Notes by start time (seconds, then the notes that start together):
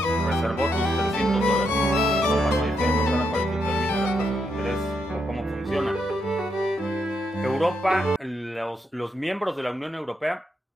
0.04 E2 E3 B4 B5
0.18 G3
0.31 E3 G4 G5
0.44 G3
0.58 E2 E3 E4 E5
0.72 G3 F#4 F#5
0.85 E3 G4 G5
1.00 G3
1.14 C2 A3 A4 A5
1.28 G3
1.41 A3 B4 B5
1.55 G3
1.68 C#2 A3 C#5 C#6
1.82 G3
1.95 A3 E5 E6
2.10 G3
2.23 D2 A3 D5 D6
2.38 F#3
2.51 A3 C5 C6
2.65 F#3
2.78 D#2 B3 B4 B5
2.93 A3
3.06 B3 A4 A5
3.21 A3
3.34 E2 G3 B4 B5
3.62 A4 A5
3.89 C2 G3 G4 G5
4.06 F#4 F#5
4.19 E4 E5
4.49 D2 G3 D4 D5
5.09 D2 F#3
5.39 E3
5.66 G2 G4 D5 B5
5.95 B4 D5 B5
6.10 G4
6.23 G2 A4 D5 B5
6.39 F#4
6.52 G4 D5 B5
6.79 G2 E4 C5 A5
7.08 C5 A5
7.34 G2 C5 A5
7.62 C5 A5
7.89 F#2 F#4 D5 C6
8.05 A4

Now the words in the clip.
Reservó tus 300 dólares. En Europa no hay Fed o cada país determina las tasas de interés o cómo funciona. Europa, los, los miembros de la Unión Europea